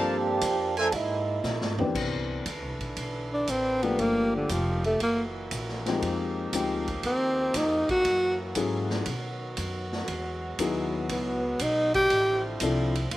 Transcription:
Already playing: G2 F3 A#3 C4 D4 G4 A4 A#4 C5 F5 A5
0.41 F2, kick, hi-hat pedal, ride
0.77 F3 A#3 D4 A4 A#4 C5 E5 G#5, ride
0.92 G#2 G#3 A#3 D#4 E4, kick, ride
1.43 A#2, snare, hi-hat pedal
1.61 G#2, snare
1.77 E2 E3 B3 C4 D4 G4, floor tom
1.95 C2 D3 E3 D4 B4, kick, crash
2.46 D2, kick, hi-hat pedal, ride
2.62 C2
2.79 B1, kick, ride
2.96 B1, kick, ride
3.33 D4
3.47 A1 C4, kick, hi-hat pedal, ride
3.83 F3 A3 A#3 B3 D4 G4, ride
3.99 G1 A#2 F3 A#3 G4, kick, ride
4.36 D3
4.49 F1 F3, kick, hi-hat pedal, ride
4.84 A3, ride
5.00 F#1 E3 A#3 F#4, kick, ride
5.51 A#1, kick, hi-hat pedal, ride
5.69 snare
5.86 F3 G#3 C4 D#4 G4, snare, ride
6.02 F2 F3 D#4 G4, kick, ride
6.53 D2 F3 G#3 C4 D#4 G4, kick, hi-hat pedal, ride
6.88 kick, ride
7.03 D#2 C4, kick, ride
7.54 F2 D#4, kick, snare, hi-hat pedal, ride
7.89 F#4, muted upright bass stroke, kick, ride
8.05 F#2 E3 F#3 F#4, kick, ride
8.55 G#2 F#3 C#4 E4 G#4 A4, kick, hi-hat pedal, ride
8.90 snare
9.06 B2 D#3 B3, kick, ride
9.57 F#2, kick, hi-hat pedal, ride
9.92 snare
10.08 E2 F#3 G#3 B3, kick, ride
10.59 D#2 F#3 B3 D#4 E4 G#4, kick, hi-hat pedal, ride
11.09 C#2 B3, kick, ride
11.59 B1 D#4, kick, hi-hat pedal, ride
11.94 G4, kick, ride
12.10 A1 D3 F3 C4 E4, ride
12.60 C2 F3 C4 D4 E4 A4, kick, hi-hat pedal, ride
12.95 ride
13.11 C#2 D#3 A#3 F4, kick, ride

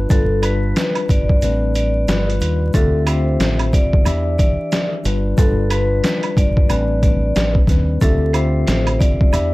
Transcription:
0.09 G1 G3 D4 F4 A4 B4, kick, closed hi-hat, shaker
0.41 G3 D4 F4 B4, closed hi-hat, high woodblock, shaker
0.76 B4, snare, closed hi-hat, shaker
0.95 closed hi-hat, high woodblock
1.09 G1 D5, kick, closed hi-hat, shaker
1.29 kick
1.42 A1 A2 G3 C4 D4 B4, closed hi-hat, shaker
1.75 D5, closed hi-hat, shaker
2.07 G1 G2 G3 F4 B4, snare, closed hi-hat, shaker
2.30 closed hi-hat
2.39 D#2 G2 G3 F4 B4, closed hi-hat, shaker
2.73 D2 D3 C4 F4 G4 A4 E5, kick, closed hi-hat, shaker
3.05 D3 C4 F4 G4 C5 E5, closed hi-hat, high woodblock, shaker
3.40 A1 C5, snare, closed hi-hat, shaker
3.59 closed hi-hat, high woodblock
3.73 D5, kick, closed hi-hat, shaker
3.93 kick
4.04 E2 E3 D4 G4 E5, closed hi-hat, high woodblock, shaker
4.38 D5, kick, closed hi-hat, shaker
4.72 snare, closed hi-hat, shaker
5.04 G1 G3 D4 F4 B4, closed hi-hat, shaker
5.37 G1 G3 D4 F4 A4 B4, kick, closed hi-hat, shaker
5.69 G3 D4 F4 B4, closed hi-hat, high woodblock, shaker
6.03 B4, snare, closed hi-hat, shaker
6.23 closed hi-hat, high woodblock
6.37 G1 D5, kick, closed hi-hat, shaker
6.57 kick
6.68 A1 A2 G3 C4 D4 B4, closed hi-hat, high woodblock, shaker
7.02 D5, kick, closed hi-hat, shaker
7.35 A1, snare, closed hi-hat, shaker
7.55 kick
7.67 D#2 A2 G3 C4 D4 B4, kick, snare, closed hi-hat, shaker
8.01 D2 D3 C4 F4 G4 A4 E5, kick, closed hi-hat, shaker
8.33 D3 C4 F4 G4 C5 E5, closed hi-hat, high woodblock, shaker
8.67 A1 C5, snare, closed hi-hat, shaker
8.87 closed hi-hat, high woodblock
8.99 D5, kick, closed hi-hat, shaker
9.21 kick
9.31 E2 E3 D4 G4 E5, closed hi-hat, high woodblock, shaker

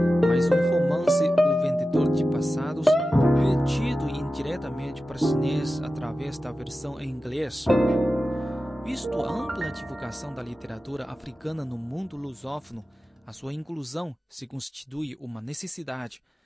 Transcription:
Already playing: F2 F3 G#3 D#4 G4 C5
0.23 A#4
0.52 C5
1.07 D5
1.38 D#5
1.94 D#3 C4 F4 G#4
2.87 F5
3.12 C#2 C#3
3.18 B3 D#4
3.24 F4
5.21 D#3 C#4 F4 G4
7.66 C2 C3 A#3 D4 D#4 F4 C5
9.04 A#4
9.12 D5
9.19 F5
9.29 A#5
9.39 D6
9.49 F6
9.61 A#6

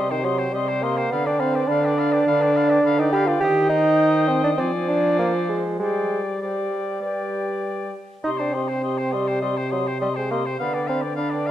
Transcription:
Already playing: C3 D#5 C6
0.08 D#3 C5 G5
0.22 F#3 G4 D#5 C6
0.36 C5 G5
0.51 C3 G3 G4 D#5
0.55 C6
0.66 C5 G5
0.81 A#3 G4 D#5 C6
0.96 C5 G5
1.10 D3 B3 D5 F5 B5
1.25 D4 B4 D5 G5
1.39 C4 D5 F5 B5
1.53 B4 D5 G5
1.67 D3 D4 D5 F5 B5
1.82 B4 D5 G5
1.95 D5 F5 B5
2.12 B4 D5 G5
2.26 D3 D5 F5 B5
2.39 B4 D5 G5
2.53 D5 F5 B5
2.68 B4 D5 G5
2.82 D3 D5 F5 B5
2.97 D#4 B4 D5 G5
3.11 G4 D5 F5 B5
3.26 F4 B4 D5 G5
3.40 D#3 G4 C5 D#5 G5
3.69 D#4
4.28 C4
4.44 D4
4.58 F3 C4 C5 D5 G#5
4.88 D4
5.19 A#3
5.49 G#3
5.79 G3 G#3 C5 D5 G5
6.41 G3 C5 D5 G5
7.02 G3 B4 D5 G5
8.23 C3 D#4 G4 D#5 C6
8.37 D4 C5 G5
8.53 C4 G4 D#5 C6
8.68 C5 G5
8.82 G4 D#5 C6
8.98 C5 G5
9.11 G3 G4 D#5 C6
9.27 C5 G5
9.41 G3 G4 D#5 C6
9.57 C5 G5
9.71 F#3 G4 D#5 C6
9.86 C5 G5
10.00 G3 G4 D#5 C6
10.14 G#3 C5 G5
10.31 A#3 G4 D#5 C6
10.46 C5 G5
10.59 D3 B3 D5 F5 B5
10.74 B4 D5 G5
10.87 C4 D5 F5 B5
11.01 B4 D5 G5
11.16 D4 D5 F5 B5
11.30 D5 G5
11.35 B4
11.46 F5

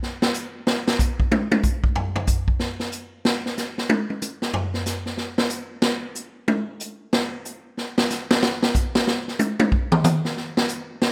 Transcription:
0.03 snare
0.22 snare
0.34 hi-hat pedal
0.67 snare
0.88 snare
0.99 kick, hi-hat pedal
1.20 kick
1.32 high tom
1.52 high tom
1.63 kick, hi-hat pedal
1.84 kick
1.96 floor tom
2.16 floor tom
2.27 kick, hi-hat pedal
2.48 kick
2.59 snare
2.80 snare
2.92 hi-hat pedal
3.25 snare
3.46 snare
3.57 snare, hi-hat pedal
3.78 snare
3.89 high tom
4.10 high tom
4.22 hi-hat pedal, high tom
4.42 snare
4.54 floor tom
4.74 snare
4.86 snare, hi-hat pedal
5.06 snare
5.17 snare
5.38 snare
5.49 hi-hat pedal
5.82 snare
6.15 hi-hat pedal
6.48 high tom
6.80 hi-hat pedal
7.13 snare
7.45 hi-hat pedal
7.77 snare
7.98 snare
8.10 snare, hi-hat pedal
8.31 snare
8.43 snare
8.63 snare
8.74 kick, hi-hat pedal
8.95 snare
9.07 snare
9.28 snare
9.39 hi-hat pedal, high tom
9.60 high tom
9.72 kick
9.92 mid tom
10.04 hi-hat pedal, mid tom
10.25 snare
10.37 snare
10.57 snare
10.68 hi-hat pedal
11.02 snare

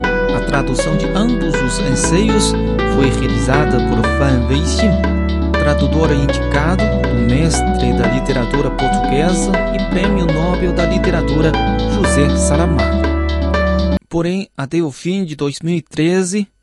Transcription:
0.04 E1 E3 G3 B3 E4 G4 B4, cross-stick, tambourine
0.29 tambourine, high conga
0.42 tambourine
0.54 cross-stick, tambourine
0.67 high conga
0.79 C#5, tambourine
0.92 tambourine, low conga
1.04 cross-stick, tambourine, high conga
1.29 tambourine
1.42 tambourine, high conga
1.54 B4, cross-stick, tambourine
1.67 tambourine
1.79 tambourine, low conga
1.92 tambourine, high conga, low conga
2.04 A1 A2 C#3 A3 C#4 E4 B4, cross-stick, tambourine
2.17 tambourine
2.29 A4, tambourine, high conga
2.42 tambourine
2.54 cross-stick, tambourine
2.67 tambourine, high conga
2.79 G4, tambourine
2.92 tambourine, low conga
3.04 cross-stick, tambourine, high conga
3.17 tambourine
3.29 tambourine, low conga
3.41 tambourine, high conga
3.54 F#4, cross-stick, tambourine
3.67 tambourine, low conga
3.79 tambourine
3.92 tambourine, high conga
4.04 D2 D3 F#3 E4 D5, cross-stick, tambourine
4.29 tambourine, high conga
4.42 tambourine
4.54 cross-stick, tambourine
4.67 high conga
4.79 E5, tambourine
4.92 tambourine, low conga
5.04 cross-stick, tambourine, high conga
5.29 tambourine
5.42 tambourine, high conga
5.54 D5, cross-stick, tambourine
5.67 tambourine
5.79 tambourine, low conga
5.92 tambourine, high conga, low conga
6.04 B1 B2 F#3 B3 D4 F#4 B4, cross-stick, tambourine
6.29 C#5, tambourine, high conga
6.42 tambourine
6.54 cross-stick, tambourine
6.67 high conga
6.79 E5, tambourine
6.92 tambourine, low conga
7.04 cross-stick, tambourine, high conga
7.17 tambourine
7.29 tambourine
7.42 tambourine, high conga
7.54 F#5, cross-stick, tambourine
7.67 tambourine, low conga
7.79 tambourine
7.92 tambourine, high conga
8.04 E1 E3 G3 E4 G4 B4 E5, cross-stick, tambourine
8.29 tambourine, high conga
8.42 tambourine
8.54 cross-stick, tambourine
8.67 high conga
8.79 F#5, tambourine
8.92 tambourine, low conga
9.04 cross-stick, tambourine, high conga
9.29 tambourine
9.42 tambourine, high conga
9.54 E5, cross-stick, tambourine
9.67 tambourine
9.79 tambourine, low conga
9.92 tambourine, high conga, low conga
10.04 A1 A2 C#3 A3 C#4 E4 B4, cross-stick, tambourine
10.29 C#5, tambourine, high conga
10.42 tambourine
10.54 cross-stick, tambourine
10.67 high conga
10.79 E5, tambourine
10.92 tambourine, low conga
11.04 cross-stick, tambourine, high conga
11.17 tambourine
11.29 tambourine
11.42 tambourine, high conga
11.54 G5, cross-stick, tambourine
11.67 tambourine, low conga
11.79 tambourine
11.92 tambourine, high conga
12.04 D2 D3 F#3 E4 D5, cross-stick, tambourine
12.29 tambourine, high conga
12.42 tambourine
12.54 cross-stick, tambourine
12.67 high conga
12.79 E5, tambourine
12.92 tambourine, low conga
13.04 cross-stick, tambourine, high conga
13.29 tambourine
13.42 tambourine, high conga
13.54 D5, cross-stick, tambourine
13.67 tambourine
13.79 tambourine, low conga
13.92 tambourine, high conga, low conga

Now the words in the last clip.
A tradução de ambos os ensaios foi realizada por Fan Weixin, tradutor indicado do mestre da literatura portuguesa e prêmio Nobel da Literatura José Saramago. Porém, até o fim de 2013,